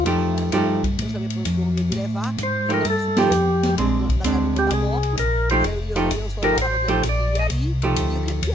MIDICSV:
0, 0, Header, 1, 5, 480
1, 0, Start_track
1, 0, Tempo, 465116
1, 66, Time_signature, 4, 2, 24, 8
1, 8811, End_track
2, 0, Start_track
2, 0, Title_t, "Tonewheel organ"
2, 0, Program_c, 0, 16
2, 2508, Note_on_c, 0, 72, 79
2, 2805, Note_off_c, 0, 72, 0
2, 2825, Note_on_c, 0, 70, 85
2, 2958, Note_off_c, 0, 70, 0
2, 2993, Note_on_c, 0, 69, 69
2, 3287, Note_off_c, 0, 69, 0
2, 3287, Note_on_c, 0, 67, 85
2, 3872, Note_off_c, 0, 67, 0
2, 4734, Note_on_c, 0, 67, 87
2, 4872, Note_off_c, 0, 67, 0
2, 4887, Note_on_c, 0, 68, 68
2, 5324, Note_off_c, 0, 68, 0
2, 5360, Note_on_c, 0, 70, 78
2, 5670, Note_off_c, 0, 70, 0
2, 5685, Note_on_c, 0, 72, 100
2, 5827, Note_off_c, 0, 72, 0
2, 6649, Note_on_c, 0, 70, 98
2, 6790, Note_off_c, 0, 70, 0
2, 6828, Note_on_c, 0, 72, 79
2, 7255, Note_off_c, 0, 72, 0
2, 7317, Note_on_c, 0, 74, 83
2, 7609, Note_off_c, 0, 74, 0
2, 7629, Note_on_c, 0, 75, 111
2, 7710, Note_off_c, 0, 75, 0
2, 8811, End_track
3, 0, Start_track
3, 0, Title_t, "Hollow-body jazz guitar"
3, 0, Program_c, 1, 26
3, 59, Note_on_c, 1, 53, 62
3, 65, Note_on_c, 1, 57, 57
3, 71, Note_on_c, 1, 63, 58
3, 75, Note_on_c, 1, 67, 72
3, 527, Note_off_c, 1, 53, 0
3, 530, Note_off_c, 1, 57, 0
3, 533, Note_off_c, 1, 63, 0
3, 535, Note_off_c, 1, 67, 0
3, 546, Note_on_c, 1, 53, 65
3, 546, Note_on_c, 1, 57, 65
3, 550, Note_on_c, 1, 63, 67
3, 554, Note_on_c, 1, 67, 65
3, 840, Note_off_c, 1, 53, 0
3, 840, Note_off_c, 1, 57, 0
3, 843, Note_off_c, 1, 63, 0
3, 845, Note_off_c, 1, 67, 0
3, 2773, Note_on_c, 1, 53, 52
3, 2779, Note_on_c, 1, 63, 54
3, 2784, Note_on_c, 1, 57, 55
3, 2793, Note_on_c, 1, 67, 54
3, 2921, Note_off_c, 1, 53, 0
3, 2924, Note_off_c, 1, 63, 0
3, 2926, Note_off_c, 1, 57, 0
3, 2931, Note_off_c, 1, 67, 0
3, 3275, Note_on_c, 1, 53, 58
3, 3278, Note_on_c, 1, 57, 60
3, 3280, Note_on_c, 1, 63, 63
3, 3287, Note_on_c, 1, 67, 69
3, 3412, Note_off_c, 1, 53, 0
3, 3413, Note_off_c, 1, 57, 0
3, 3414, Note_off_c, 1, 63, 0
3, 3418, Note_off_c, 1, 67, 0
3, 3901, Note_on_c, 1, 56, 49
3, 3910, Note_on_c, 1, 60, 49
3, 3910, Note_on_c, 1, 62, 56
3, 4198, Note_off_c, 1, 56, 0
3, 4202, Note_off_c, 1, 60, 0
3, 4202, Note_off_c, 1, 62, 0
3, 4380, Note_on_c, 1, 56, 53
3, 4382, Note_on_c, 1, 60, 59
3, 4395, Note_on_c, 1, 62, 63
3, 5125, Note_off_c, 1, 56, 0
3, 5126, Note_off_c, 1, 60, 0
3, 5132, Note_off_c, 1, 62, 0
3, 5684, Note_on_c, 1, 53, 66
3, 5688, Note_on_c, 1, 57, 64
3, 5693, Note_on_c, 1, 63, 65
3, 5701, Note_on_c, 1, 67, 66
3, 5816, Note_off_c, 1, 53, 0
3, 5818, Note_off_c, 1, 57, 0
3, 5820, Note_off_c, 1, 63, 0
3, 5824, Note_off_c, 1, 67, 0
3, 6147, Note_on_c, 1, 53, 70
3, 6152, Note_on_c, 1, 57, 75
3, 6152, Note_on_c, 1, 63, 77
3, 6158, Note_on_c, 1, 67, 77
3, 6288, Note_off_c, 1, 53, 0
3, 6290, Note_off_c, 1, 57, 0
3, 6290, Note_off_c, 1, 63, 0
3, 6293, Note_off_c, 1, 67, 0
3, 6629, Note_on_c, 1, 57, 59
3, 6633, Note_on_c, 1, 53, 58
3, 6635, Note_on_c, 1, 63, 58
3, 6642, Note_on_c, 1, 67, 71
3, 6768, Note_off_c, 1, 57, 0
3, 6770, Note_off_c, 1, 53, 0
3, 6771, Note_off_c, 1, 63, 0
3, 6775, Note_off_c, 1, 67, 0
3, 7100, Note_on_c, 1, 53, 64
3, 7103, Note_on_c, 1, 57, 63
3, 7107, Note_on_c, 1, 63, 63
3, 7114, Note_on_c, 1, 67, 75
3, 7244, Note_off_c, 1, 53, 0
3, 7245, Note_off_c, 1, 57, 0
3, 7247, Note_off_c, 1, 63, 0
3, 7251, Note_off_c, 1, 67, 0
3, 8083, Note_on_c, 1, 57, 53
3, 8084, Note_on_c, 1, 53, 58
3, 8086, Note_on_c, 1, 63, 63
3, 8091, Note_on_c, 1, 67, 61
3, 8680, Note_off_c, 1, 53, 0
3, 8680, Note_off_c, 1, 57, 0
3, 8681, Note_off_c, 1, 63, 0
3, 8684, Note_off_c, 1, 67, 0
3, 8811, End_track
4, 0, Start_track
4, 0, Title_t, "Tonewheel organ"
4, 0, Program_c, 2, 16
4, 54, Note_on_c, 2, 41, 84
4, 525, Note_off_c, 2, 41, 0
4, 544, Note_on_c, 2, 43, 77
4, 1011, Note_off_c, 2, 43, 0
4, 1022, Note_on_c, 2, 45, 68
4, 1490, Note_off_c, 2, 45, 0
4, 1499, Note_on_c, 2, 41, 83
4, 1968, Note_off_c, 2, 41, 0
4, 1975, Note_on_c, 2, 45, 78
4, 2446, Note_off_c, 2, 45, 0
4, 2463, Note_on_c, 2, 44, 76
4, 2930, Note_off_c, 2, 44, 0
4, 2942, Note_on_c, 2, 43, 71
4, 3410, Note_off_c, 2, 43, 0
4, 3420, Note_on_c, 2, 41, 74
4, 3888, Note_off_c, 2, 41, 0
4, 3897, Note_on_c, 2, 34, 80
4, 4206, Note_off_c, 2, 34, 0
4, 4222, Note_on_c, 2, 34, 36
4, 4301, Note_off_c, 2, 34, 0
4, 4366, Note_on_c, 2, 38, 77
4, 4841, Note_off_c, 2, 38, 0
4, 4853, Note_on_c, 2, 36, 70
4, 5325, Note_off_c, 2, 36, 0
4, 5339, Note_on_c, 2, 34, 81
4, 5808, Note_off_c, 2, 34, 0
4, 5822, Note_on_c, 2, 29, 76
4, 6290, Note_off_c, 2, 29, 0
4, 6304, Note_on_c, 2, 31, 83
4, 6770, Note_off_c, 2, 31, 0
4, 6778, Note_on_c, 2, 33, 71
4, 7247, Note_off_c, 2, 33, 0
4, 7256, Note_on_c, 2, 34, 87
4, 7726, Note_off_c, 2, 34, 0
4, 7741, Note_on_c, 2, 36, 84
4, 8209, Note_off_c, 2, 36, 0
4, 8212, Note_on_c, 2, 38, 78
4, 8684, Note_off_c, 2, 38, 0
4, 8695, Note_on_c, 2, 39, 79
4, 8811, Note_off_c, 2, 39, 0
4, 8811, End_track
5, 0, Start_track
5, 0, Title_t, "Drums"
5, 60, Note_on_c, 9, 51, 61
5, 163, Note_off_c, 9, 51, 0
5, 388, Note_on_c, 9, 51, 43
5, 491, Note_off_c, 9, 51, 0
5, 538, Note_on_c, 9, 44, 44
5, 538, Note_on_c, 9, 51, 63
5, 641, Note_off_c, 9, 44, 0
5, 641, Note_off_c, 9, 51, 0
5, 864, Note_on_c, 9, 36, 45
5, 868, Note_on_c, 9, 51, 42
5, 967, Note_off_c, 9, 36, 0
5, 971, Note_off_c, 9, 51, 0
5, 1018, Note_on_c, 9, 51, 60
5, 1122, Note_off_c, 9, 51, 0
5, 1344, Note_on_c, 9, 51, 44
5, 1447, Note_off_c, 9, 51, 0
5, 1498, Note_on_c, 9, 44, 52
5, 1498, Note_on_c, 9, 51, 58
5, 1601, Note_off_c, 9, 44, 0
5, 1601, Note_off_c, 9, 51, 0
5, 1830, Note_on_c, 9, 51, 42
5, 1933, Note_off_c, 9, 51, 0
5, 1979, Note_on_c, 9, 51, 57
5, 2082, Note_off_c, 9, 51, 0
5, 2307, Note_on_c, 9, 51, 39
5, 2411, Note_off_c, 9, 51, 0
5, 2460, Note_on_c, 9, 44, 56
5, 2460, Note_on_c, 9, 51, 55
5, 2563, Note_off_c, 9, 44, 0
5, 2563, Note_off_c, 9, 51, 0
5, 2786, Note_on_c, 9, 51, 39
5, 2889, Note_off_c, 9, 51, 0
5, 2939, Note_on_c, 9, 51, 58
5, 3042, Note_off_c, 9, 51, 0
5, 3265, Note_on_c, 9, 38, 41
5, 3267, Note_on_c, 9, 51, 46
5, 3369, Note_off_c, 9, 38, 0
5, 3371, Note_off_c, 9, 51, 0
5, 3424, Note_on_c, 9, 44, 57
5, 3424, Note_on_c, 9, 51, 56
5, 3527, Note_off_c, 9, 44, 0
5, 3527, Note_off_c, 9, 51, 0
5, 3748, Note_on_c, 9, 38, 34
5, 3750, Note_on_c, 9, 51, 41
5, 3851, Note_off_c, 9, 38, 0
5, 3853, Note_off_c, 9, 51, 0
5, 3899, Note_on_c, 9, 51, 58
5, 4003, Note_off_c, 9, 51, 0
5, 4222, Note_on_c, 9, 36, 48
5, 4227, Note_on_c, 9, 51, 41
5, 4325, Note_off_c, 9, 36, 0
5, 4330, Note_off_c, 9, 51, 0
5, 4379, Note_on_c, 9, 44, 52
5, 4379, Note_on_c, 9, 51, 61
5, 4482, Note_off_c, 9, 44, 0
5, 4482, Note_off_c, 9, 51, 0
5, 4708, Note_on_c, 9, 51, 41
5, 4811, Note_off_c, 9, 51, 0
5, 4856, Note_on_c, 9, 51, 60
5, 4960, Note_off_c, 9, 51, 0
5, 5192, Note_on_c, 9, 51, 44
5, 5295, Note_off_c, 9, 51, 0
5, 5341, Note_on_c, 9, 44, 55
5, 5341, Note_on_c, 9, 51, 61
5, 5444, Note_off_c, 9, 44, 0
5, 5444, Note_off_c, 9, 51, 0
5, 5671, Note_on_c, 9, 51, 41
5, 5774, Note_off_c, 9, 51, 0
5, 5822, Note_on_c, 9, 51, 55
5, 5925, Note_off_c, 9, 51, 0
5, 6148, Note_on_c, 9, 51, 42
5, 6251, Note_off_c, 9, 51, 0
5, 6303, Note_on_c, 9, 44, 57
5, 6303, Note_on_c, 9, 51, 66
5, 6406, Note_off_c, 9, 44, 0
5, 6406, Note_off_c, 9, 51, 0
5, 6631, Note_on_c, 9, 51, 43
5, 6734, Note_off_c, 9, 51, 0
5, 6786, Note_on_c, 9, 51, 66
5, 6889, Note_off_c, 9, 51, 0
5, 7103, Note_on_c, 9, 51, 47
5, 7207, Note_off_c, 9, 51, 0
5, 7258, Note_on_c, 9, 44, 46
5, 7258, Note_on_c, 9, 51, 63
5, 7361, Note_off_c, 9, 44, 0
5, 7361, Note_off_c, 9, 51, 0
5, 7587, Note_on_c, 9, 51, 45
5, 7690, Note_off_c, 9, 51, 0
5, 7738, Note_on_c, 9, 51, 61
5, 7841, Note_off_c, 9, 51, 0
5, 8069, Note_on_c, 9, 51, 41
5, 8172, Note_off_c, 9, 51, 0
5, 8218, Note_on_c, 9, 44, 53
5, 8218, Note_on_c, 9, 51, 72
5, 8321, Note_off_c, 9, 44, 0
5, 8321, Note_off_c, 9, 51, 0
5, 8545, Note_on_c, 9, 51, 46
5, 8648, Note_off_c, 9, 51, 0
5, 8696, Note_on_c, 9, 51, 63
5, 8799, Note_off_c, 9, 51, 0
5, 8811, End_track
0, 0, End_of_file